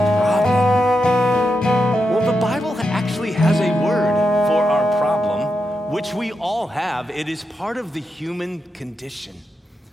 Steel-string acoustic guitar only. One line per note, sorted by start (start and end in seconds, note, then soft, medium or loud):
0.00 0.15 G#2 medium
0.00 0.16 F#3 medium
0.00 0.15 B3 medium
0.00 0.13 D#4 medium
0.14 0.45 B3 soft
0.14 0.44 D#4 medium
0.18 0.44 F#3 soft
0.44 0.74 G#2 medium
0.44 0.75 F#3 medium
0.44 0.74 B3 medium
0.44 0.72 D#4 medium
0.73 1.02 F#3 soft
0.73 1.04 B3 medium
0.73 1.04 D#4 medium
1.03 1.33 B2 medium
1.03 1.34 F#3 medium
1.03 1.33 A3 medium
1.03 1.31 D#4 medium
1.32 1.62 F#3 soft
1.32 1.62 A3 medium
1.32 1.63 D#4 medium
1.61 1.92 B2 medium
1.61 1.93 F#3 medium
1.61 1.93 A3 medium
1.61 1.91 D#4 medium
1.92 2.21 F#3 soft
1.92 2.22 A3 medium
1.92 2.22 D#4 medium
2.20 2.51 B2 medium
2.20 2.52 F#3 medium
2.20 2.51 A3 medium
2.25 2.49 D#4 medium
2.50 2.82 A3 soft
2.50 2.81 D#4 medium
2.55 2.81 F#3 soft
2.82 3.12 B2 medium
2.82 3.12 F#3 medium
2.82 3.12 A3 medium
2.82 3.10 D#4 loud
3.11 3.42 A3 medium
3.11 3.41 D#4 medium
3.15 3.42 F#3 medium
3.37 6.87 E3 medium
3.43 6.93 G#3 medium
3.43 6.96 B3 medium
3.49 6.99 D#4 medium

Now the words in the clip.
problem? Well, the Bible actually has a word for our problem, which we all have. It is part of the human condition.